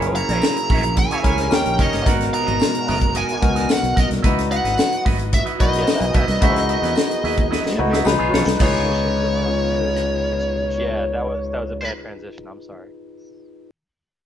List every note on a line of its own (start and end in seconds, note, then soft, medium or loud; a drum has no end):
0.00 0.21 F#1 loud
0.00 2.03 C#3 medium
0.00 1.50 F#3 medium
0.00 2.04 A#3 medium
0.00 0.77 C#4 medium
0.00 0.77 E4 medium
0.00 1.50 E4 medium
0.00 0.78 G#4 medium
0.00 0.78 A#4 loud
0.00 closed hi-hat medium
0.15 0.29 A#3 medium
0.15 0.29 E4 medium
0.15 0.28 F#4 medium
0.15 0.28 C#5 medium
0.15 1.00 A#5 loud
0.15 closed hi-hat medium
0.29 0.40 A#1 medium
0.29 0.42 A#3 medium
0.29 0.42 E4 medium
0.29 0.42 F#4 medium
0.29 0.43 C#5 medium
0.29 snare soft
0.29 closed hi-hat medium
0.42 muted clean electric guitar stroke soft
0.42 snare loud
0.42 tambourine medium
0.56 muted clean electric guitar stroke soft
0.56 closed hi-hat medium
0.70 1.03 A#1 medium
0.70 0.87 A#3 medium
0.70 0.84 E4 medium
0.70 0.83 F#4 medium
0.70 0.83 C#5 medium
0.70 kick loud
0.70 open hi-hat medium
0.83 muted clean electric guitar stroke medium
0.83 closed hi-hat soft
0.97 1.53 G#5 loud
0.97 muted clean electric guitar stroke soft
0.97 kick medium
0.97 closed hi-hat medium
1.11 1.24 A#3 medium
1.11 1.25 E4 medium
1.11 1.25 F#4 medium
1.11 1.25 C#5 medium
1.11 closed hi-hat medium
1.23 1.47 C#2 medium
1.23 1.39 A#3 medium
1.23 1.49 C#4 medium
1.23 1.51 E4 medium
1.23 1.38 E4 medium
1.23 1.38 F#4 medium
1.23 1.52 G#4 medium
1.23 1.50 A#4 medium
1.23 1.38 C#5 medium
1.23 kick medium
1.23 closed hi-hat medium
1.38 muted clean electric guitar stroke soft
1.38 snare soft
1.38 closed hi-hat medium
1.50 1.63 D#2 loud
1.50 2.06 G3 medium
1.50 1.96 C#4 medium
1.50 1.96 D#4 medium
1.50 2.06 D#4 medium
1.50 1.96 G4 medium
1.50 1.97 A#4 medium
1.50 1.81 G5 loud
1.50 muted clean electric guitar stroke soft
1.50 snare loud
1.50 tambourine medium
1.65 1.77 A#1 medium
1.65 muted clean electric guitar stroke soft
1.65 closed hi-hat medium
1.79 1.90 F#1 loud
1.79 1.93 A#3 medium
1.79 1.92 D#4 medium
1.79 1.92 G4 medium
1.79 1.92 C#5 loud
1.79 2.05 D#5 medium
1.79 kick medium
1.79 closed hi-hat medium
1.93 2.04 G1 medium
1.93 2.06 A#3 medium
1.93 2.06 D#4 medium
1.93 2.07 G4 medium
1.93 2.06 C#5 medium
1.93 snare soft
1.93 closed hi-hat soft
2.05 2.29 G#1 loud
2.05 4.23 B2 medium
2.05 4.22 G#3 medium
2.05 2.96 B3 medium
2.05 2.24 B3 medium
2.05 2.96 D#4 medium
2.05 2.96 F#4 medium
2.05 4.22 F#4 medium
2.05 2.24 F#4 medium
2.05 2.97 A#4 medium
2.05 4.22 A#4 medium
2.05 2.24 A#4 loud
2.05 2.25 F#5 medium
2.05 kick loud
2.05 closed hi-hat loud
2.20 snare soft
2.20 closed hi-hat medium
2.33 2.47 B3 soft
2.33 2.47 F#4 medium
2.33 2.46 A#4 medium
2.33 2.45 D#5 medium
2.33 3.18 A#5 loud
2.33 closed hi-hat medium
2.47 2.59 G#1 loud
2.47 2.59 B3 medium
2.47 2.60 F#4 medium
2.47 2.60 A#4 medium
2.47 2.60 D#5 medium
2.47 closed hi-hat soft
2.59 muted clean electric guitar stroke medium
2.59 snare loud
2.59 tambourine medium
2.74 muted clean electric guitar stroke soft
2.74 closed hi-hat medium
2.87 3.22 F#1 loud
2.87 3.05 B3 medium
2.87 3.00 F#4 medium
2.87 3.00 A#4 loud
2.87 2.99 D#5 loud
2.87 open hi-hat medium
3.00 muted clean electric guitar stroke soft
3.00 kick medium
3.00 closed hi-hat medium
3.14 3.32 B3 medium
3.14 3.28 F#4 medium
3.14 3.27 A#4 medium
3.14 3.26 D#5 loud
3.14 3.72 G#5 medium
3.14 closed hi-hat loud
3.28 muted clean electric guitar stroke soft
3.28 closed hi-hat medium
3.41 3.65 C#2 loud
3.41 4.10 B3 medium
3.41 4.10 D#4 medium
3.41 4.10 F#4 medium
3.41 4.10 A#4 medium
3.41 muted clean electric guitar stroke soft
3.41 kick medium
3.41 closed hi-hat medium
3.55 3.67 B3 medium
3.55 3.68 F#4 medium
3.55 3.68 A#4 medium
3.55 3.68 D#5 medium
3.55 snare soft
3.55 closed hi-hat medium
3.69 3.99 F#5 loud
3.69 snare loud
3.69 tambourine loud
3.82 3.94 B1 loud
3.82 muted clean electric guitar stroke medium
3.82 closed hi-hat medium
3.95 4.08 B1 medium
3.95 4.14 B3 medium
3.95 4.10 F#4 medium
3.95 4.09 A#4 medium
3.95 4.08 D#5 medium
3.95 kick medium
3.95 closed hi-hat medium
4.00 4.07 D#5 medium
4.09 4.22 C2 medium
4.09 muted clean electric guitar stroke soft
4.09 snare soft
4.09 closed hi-hat medium
4.22 4.57 C#2 loud
4.22 8.02 F#3 medium
4.22 8.56 B3 medium
4.22 5.15 D#4 medium
4.22 4.41 E4 loud
4.22 5.15 E4 medium
4.22 4.41 F#4 medium
4.22 6.41 F#4 medium
4.22 5.15 F#4 medium
4.22 4.41 B4 loud
4.22 5.16 B4 medium
4.22 4.42 D#5 loud
4.22 8.02 D#5 medium
4.22 kick loud
4.22 closed hi-hat loud
4.38 snare soft
4.38 closed hi-hat medium
4.50 4.65 E4 medium
4.50 4.64 F#4 medium
4.50 4.64 B4 medium
4.50 4.63 D#5 medium
4.50 5.02 F#5 loud
4.50 closed hi-hat medium
4.64 4.76 G#1 medium
4.64 4.77 E4 medium
4.64 4.77 F#4 medium
4.64 4.77 B4 medium
4.64 4.77 D#5 medium
4.64 snare soft
4.64 closed hi-hat medium
4.77 muted clean electric guitar stroke medium
4.77 snare loud
4.77 tambourine medium
4.91 muted clean electric guitar stroke soft
4.91 closed hi-hat medium
5.04 5.39 G#1 loud
5.04 5.23 E4 medium
5.04 5.19 F#4 medium
5.04 5.18 B4 medium
5.04 5.17 D#5 medium
5.04 kick loud
5.04 open hi-hat medium
5.19 muted clean electric guitar stroke soft
5.19 closed hi-hat medium
5.32 5.41 E5 loud
5.32 muted clean electric guitar stroke soft
5.32 kick medium
5.32 closed hi-hat loud
5.45 5.58 E4 medium
5.45 5.58 F#4 medium
5.45 5.59 B4 medium
5.45 5.59 D#5 medium
5.45 closed hi-hat medium
5.59 5.83 B1 medium
5.59 6.28 D#4 medium
5.59 5.73 E4 medium
5.59 6.28 E4 medium
5.59 5.73 F#4 medium
5.59 6.29 F#4 medium
5.59 5.67 A#4 medium
5.59 5.72 B4 medium
5.59 5.72 D#5 medium
5.59 8.02 D#5 medium
5.59 kick medium
5.59 closed hi-hat medium
5.68 6.32 B4 medium
5.73 muted clean electric guitar stroke soft
5.73 snare soft
5.73 closed hi-hat medium
5.87 muted clean electric guitar stroke soft
5.87 snare loud
5.87 tambourine loud
6.00 6.12 B1 medium
6.00 muted clean electric guitar stroke soft
6.00 closed hi-hat medium
6.13 6.26 B1 medium
6.13 6.28 E4 medium
6.13 6.28 F#4 medium
6.13 6.27 B4 loud
6.13 6.26 D#5 medium
6.13 kick medium
6.13 closed hi-hat medium
6.27 6.39 C2 loud
6.27 6.40 E4 medium
6.27 6.40 F#4 medium
6.27 6.41 B4 medium
6.27 6.42 D#5 medium
6.27 snare soft
6.27 closed hi-hat medium
6.41 6.76 C#2 loud
6.41 7.32 D#4 medium
6.41 6.59 E4 medium
6.41 7.32 E4 medium
6.41 6.59 F#4 medium
6.41 7.33 F#4 medium
6.41 7.33 G#4 medium
6.41 8.05 G#4 medium
6.41 6.60 B4 medium
6.41 6.60 E5 loud
6.41 kick loud
6.41 closed hi-hat loud
6.56 snare soft
6.56 closed hi-hat medium
6.69 6.82 E4 medium
6.69 6.82 F#4 medium
6.69 6.82 B4 medium
6.69 6.81 D#5 medium
6.69 closed hi-hat medium
6.82 6.94 E2 medium
6.82 6.95 E4 medium
6.82 6.95 F#4 medium
6.82 6.96 B4 medium
6.82 6.96 D#5 medium
6.82 snare soft
6.82 closed hi-hat soft
6.95 muted clean electric guitar stroke soft
6.95 snare loud
6.95 tambourine medium
7.10 muted clean electric guitar stroke soft
7.10 closed hi-hat medium
7.23 7.57 D#2 loud
7.23 7.41 E4 medium
7.23 7.37 F#4 medium
7.23 7.37 B4 medium
7.23 7.36 D#5 medium
7.23 open hi-hat medium
7.38 muted clean electric guitar stroke medium
7.38 kick medium
7.38 closed hi-hat soft
7.51 7.68 E4 medium
7.51 7.64 F#4 medium
7.51 7.64 B4 medium
7.51 7.63 D#5 loud
7.51 snare medium
7.64 muted clean electric guitar stroke medium
7.64 snare medium
7.78 8.01 C#2 medium
7.78 8.04 D#4 medium
7.78 8.06 E4 medium
7.78 8.06 F#4 medium
7.78 8.06 B4 medium
7.78 muted clean electric guitar stroke soft
7.92 8.05 E4 medium
7.92 8.05 F#4 medium
7.92 8.06 B4 medium
7.92 8.06 D#5 medium
7.92 snare medium
8.05 8.17 C#2 loud
8.05 8.59 C#3 medium
8.05 8.58 G#3 medium
8.05 8.50 D#4 medium
8.05 8.51 F4 medium
8.05 8.59 F4 medium
8.05 8.51 G#4 medium
8.05 8.51 B4 loud
8.05 snare medium
8.05 tambourine medium
8.18 8.31 B1 medium
8.18 8.31 B3 medium
8.18 8.32 F4 medium
8.18 8.32 G#4 medium
8.18 8.33 C#5 loud
8.32 8.44 B1 medium
8.32 8.46 B3 medium
8.32 8.46 F4 medium
8.32 8.45 G#4 medium
8.32 8.45 C#5 medium
8.32 snare loud
8.46 8.57 C2 medium
8.46 muted clean electric guitar stroke soft
8.46 snare medium
8.58 11.89 C#2 loud
8.58 11.89 C#3 medium
8.58 11.89 G#3 medium
8.58 12.08 B3 medium
8.58 11.90 B3 medium
8.58 11.88 D#4 medium
8.58 12.09 F4 medium
8.58 11.89 F4 medium
8.58 12.11 G#4 loud
8.58 11.90 C#5 medium
8.58 kick loud
8.58 crash medium
8.58 tambourine medium
8.62 11.91 G#4 medium
8.62 11.93 B4 medium
8.62 12.13 C#5 medium
9.97 cross-stick medium